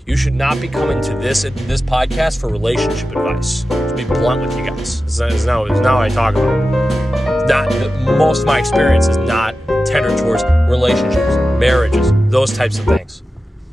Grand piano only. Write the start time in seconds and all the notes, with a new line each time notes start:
0.74 D4 D#4 G4 A#4
2.75 D4 D#4 G4 A4
3.15 C4 D4 F4 A4
3.70 C4 D4 F4 A4
4.10 C4 D4 F4 A4
5.70 D4 D#4 F4 B4
6.35 C3 D4 D#4 G4 C5
6.48 D#4 A#4
6.73 C5
7.13 D5
7.26 A#4 D#5
7.67 D5
8.07 G#3 C4 C#4 F4 G#4 C5
8.47 G#5
8.73 G3 A#3 C#4 F4 C#5 G5
9.68 G4 C5
9.95 D#5
10.07 G3 A#3 C4 D#4
10.35 C5 F5
10.88 G3 A#3 C4 D4 D#5
11.16 F4 C#5
11.27 F3 G#3 B3 D#4
11.92 F3 G#3 B3 F4
12.87 F3 G3 A#3 D4 G4 A#4